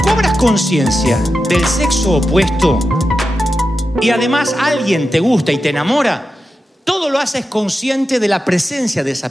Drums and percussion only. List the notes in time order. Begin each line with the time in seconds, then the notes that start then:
0.04 closed hi-hat
0.08 clap, closed hi-hat
0.28 closed hi-hat
0.34 closed hi-hat
0.41 closed hi-hat
0.47 closed hi-hat
0.67 closed hi-hat
0.86 closed hi-hat
1.06 open hi-hat
1.25 closed hi-hat
1.45 closed hi-hat
1.50 closed hi-hat
1.54 closed hi-hat
1.59 closed hi-hat
1.64 clap, closed hi-hat
1.84 closed hi-hat
1.90 closed hi-hat
1.97 closed hi-hat
2.03 closed hi-hat
2.23 closed hi-hat
2.42 closed hi-hat
2.62 closed hi-hat
2.81 closed hi-hat
3.01 closed hi-hat
3.20 clap, closed hi-hat
3.40 closed hi-hat
3.46 closed hi-hat
3.53 closed hi-hat
3.59 closed hi-hat
3.79 closed hi-hat